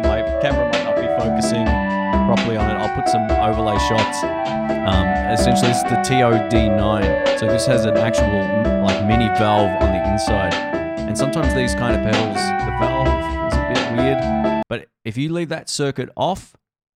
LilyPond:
<<
  \new Staff \with { instrumentName = "Analog synth pad" } { \time 7/8 \key g \lydian \tempo 4 = 129 cis''8 d''4 e''8 fis''8 g''8 a''8 | b''4 r4 g''8 fis''4 | cis'''8 b''4 a''8 g''8 e''4 | fis''8 d''8 fis''8 g''8 fis''8 e''8 d''8 |
cis''8 b'8 cis''4 d''4.~ | d''4 r8 fis''4 a''4 | g''4 r2 r8 | r4. g''4 b''4 |
e''4 r8 fis''8 g''8 a''4 | }
  \new Staff \with { instrumentName = "Grand piano" } { \time 7/8 \key g \lydian e'4 d'4 e'4 e'8 | d'4 e'4 fis'4 e'8 | e'4 d'4 e'4 e'8 | d'4 e'4 fis'4 e'8 |
e'4 d'4 e'4 e'8 | d'4 e'4 fis'4 e'8 | e'4 d'4 e'4 e'8 | d'4 e'4 fis'4 e'8 |
e'4 d'4 e'4 e'8 | }
  \new Staff \with { instrumentName = "Upright bass" } { \clef bass \time 7/8 \key g \lydian e,4 e8 r8 e,16 r16 d,4 | g,4 g8 r8 g,16 r16 fis,4 | e,4 e8 r8 e,16 r16 d,4 | g,4 g8 r8 g,16 r16 fis,4 |
e,4 e8 r8 e,16 r16 d,4 | g,4 g8 r8 g,16 r16 fis,4 | e,4 e8 r8 e,16 r16 d,4 | g,4 g8 r8 g,16 r16 b,,4 |
e,4 e8 r8 e,16 r16 d,4 | }
  \new DrumStaff \with { instrumentName = "Drums" } \drummode { \time 7/8 <hh bd>8 <hh bd>8 <hh bd>8 <hh sn>8 hh8 hh8 hh8 | <hh bd>8 hh8 <hh bd>8 <hh sn>8 <hh bd>8 hh8 hh8 | <hh bd>8 <hh bd>8 <hh bd>8 <hh sn>8 hh8 <hh sn>8 hh8 | <hh bd>8 <hh bd>8 <hh bd>8 <hh sn>8 hh8 hh8 hh8 |
<hh bd>8 <hh bd>8 <hh bd sn>8 <hh sn>8 hh8 hh8 <hh sn>8 | <hh bd>8 hh8 <hh bd>8 <hh sn>8 <hh bd>8 <hh sn>8 hh8 | <hh bd>8 <hh bd>8 <hh bd>8 <hh sn>8 hh8 hh8 hh8 | <hh bd>8 <hh bd>8 <hh bd>8 <hh sn>8 hh8 hh8 hh8 |
<hh bd>8 <hh bd>8 <hh bd>8 <hh sn>8 hh8 hh8 hh8 | }
>>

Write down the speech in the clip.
My camera might not be focusing properly on it. I'll put some overlay shots. Um, essentially, this is the TOD9. So this has an actual like mini valve on the inside. And sometimes these kind of pedals, the valve is a bit weird. But if you leave that circuit off,